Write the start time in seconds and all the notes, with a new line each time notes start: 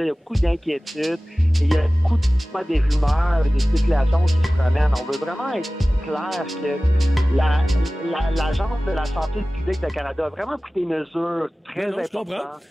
0.35 G#1 G#3, kick, cabasa
0.70 D#4
0.87 cabasa
1.03 cabasa
1.16 A#4
1.24 B4
1.37 D#2
1.55 cabasa
1.71 kick, cross-stick, cabasa
2.23 B1, cabasa
2.40 cabasa
2.74 G#1
2.91 cabasa
3.08 kick, cabasa
3.60 cabasa
3.76 cabasa
4.10 D#2
4.28 cabasa
4.44 kick, cross-stick, cabasa
4.78 B1
4.96 cabasa
5.13 cabasa
5.64 cabasa
5.80 F#1 F#3, kick, cabasa
5.92 C#4
6.32 cabasa
6.49 cabasa
6.83 C#2
7.00 cabasa
7.17 kick, cross-stick, cabasa
7.34 G#4
7.69 A#1, cabasa
7.85 cabasa
8.19 F#1
8.37 cabasa
8.53 kick, cabasa
9.05 cabasa
9.22 cabasa
9.56 C#2
9.73 cabasa
9.90 kick, cross-stick, cabasa
10.24 F#2
10.41 C#2, cabasa
10.58 cabasa
10.76 F#1
11.10 cabasa